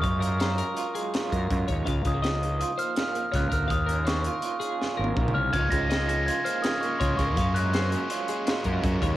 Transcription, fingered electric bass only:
X:1
M:5/4
L:1/8
Q:1/4=164
K:Db
V:1 name="Fingered electric bass" clef=bass
G,,4 z3 G,, G,, E,, | D,, D,,4 z3 D,, =D,, | E,,4 z3 A,,, B,,, C,, | D,, D,,4 z3 D,, D,, |
G,,4 z3 G,, G,, E,, |]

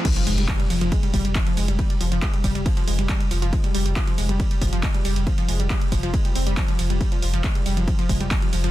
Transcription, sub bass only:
X:1
M:4/4
L:1/16
Q:1/4=138
K:Fm
V:1 name="Sub bass" clef=bass
z2 F,,, F,,, z2 F,,, F,,, z2 F,,, F,,, z2 F,,, F,,, | z2 F,,, F,,, z2 F,,, F,,, z2 F,,, F,,, z2 F,,, F,,, | z2 F,,, F,,, z2 F,,, F,,, z2 F,,, F,,, z2 F,,, F,,, | z2 F,,, F,,, z2 F,,, F,,, z2 F,,, F,,, z2 F,,, F,,, |
z2 F,,, F,,, z2 F,,, F,,, z2 F,,, F,,, z2 F,,, F,,, |]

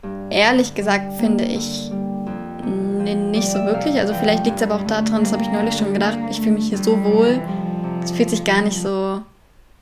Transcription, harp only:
X:1
M:3/4
L:1/16
Q:1/4=82
K:Gdor
V:1 name="Harp"
z12 | z6 d e f2 g2 | z12 | z12 |]
V:2 name="Harp" clef=bass
G,,2 D,2 G,2 B,2 D,2 G,2 | F,,2 C,2 F,2 G,2 C,2 F,2 | G,,2 D,2 G,2 D,6 | F,,2 C,2 G,2 C,6 |]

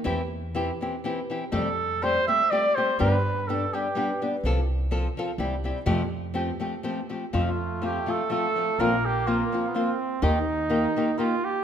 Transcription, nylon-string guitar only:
X:1
M:3/4
L:1/8
Q:"Swing" 1/4=124
K:F
V:1 name="Nylon-string guitar"
[E,CEG] z [E,CEG] [E,CEG] [E,CEG] [E,CEG] | [F,,C,G,A,CG] z [G,A,CG] [G,A,CG] [G,A,CG] [G,A,CG] | [G,,D,G,=B,DG] z [G,B,DG] [G,B,DG] [G,B,DG] [G,B,DG] | [C,F,CFA] z [F,CFA] [F,CFA] [G,CEG] [G,CEG] |
[F,,C,F,A,CG] z [F,A,CG] [F,A,CG] [F,A,CG] [F,A,CG] | [F,,C,F,A,CF] z [F,A,CF] [F,A,CF] [F,A,CF] [F,A,CF] | [B,,F,B,CF] z [F,B,CF] [F,B,CF] [F,B,CF] z | [_E,B,_EG] z [E,B,EG] [E,B,EG] [E,B,EG] z |]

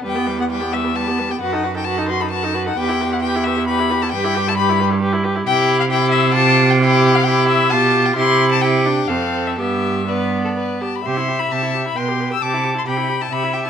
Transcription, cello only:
X:1
M:3/4
L:1/8
Q:1/4=132
K:Em
V:1 name="Cello" clef=bass
E,,6 | F,,6 | E,,6 | G,,6 |
[K:C] C,6- | C,4 B,,2 | C,4 F,,2 | G,,4- G,, z |
C,2 C,2 B,,2 | C,2 C,2 C,2 |]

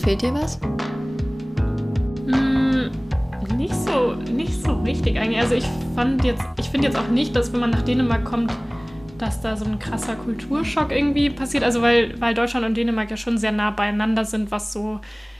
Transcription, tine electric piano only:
X:1
M:4/4
L:1/16
Q:"Swing 16ths" 1/4=78
K:E
V:1 name="Tine electric piano"
z3 [D,A,B,CG]4- [D,A,B,CG] [D,A,B,CG]8 | z3 [E,G,B,DF]4- [E,G,B,DF] [E,G,B,DF]8 | z3 [D,A,B,CG]4- [D,A,B,CG] [D,A,B,CG]8 | z3 [E,G,B,DF]4- [E,G,B,DF] [E,G,B,DF]8 |]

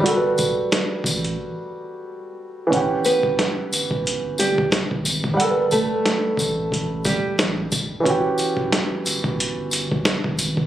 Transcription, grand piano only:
X:1
M:4/4
L:1/8
Q:"Swing 16ths" 1/4=90
K:Edor
V:1 name="Grand piano"
[G,FA^AB]8 | [E,CGf]8 | [G,A^ABf]8 | [E,CFG]8 |]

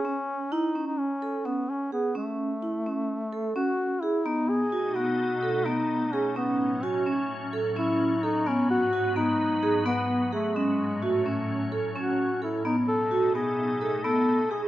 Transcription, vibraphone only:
X:1
M:9/8
L:1/8
Q:3/8=86
K:Alyd
V:1 name="Vibraphone"
C2 E C2 A C2 G | C2 E C2 A C2 G | B,2 F B,2 A B,2 G | C2 F C2 A C2 A |
B,2 F B,2 G B,2 G | C2 F C2 A C2 A | B,2 F B,2 A B,2 G |]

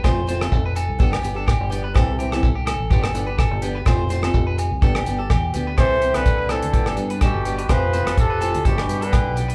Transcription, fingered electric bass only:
X:1
M:4/4
L:1/16
Q:"Swing 16ths" 1/4=126
K:C
V:1 name="Fingered electric bass" clef=bass
F,,,4 F,,,3 C,, G,,,2 G,,,3 G,,,3 | C,,4 C,,3 A,,, G,,,2 G,,,3 G,,,3 | F,,,4 F,,,3 C,, G,,,2 G,,,2 E,,2 D,,2 | C,,3 C,,4 D,, G,,,2 G,,3 G,,,3 |
F,,,3 F,,,4 D,, G,,,2 G,,3 B,,,3 |]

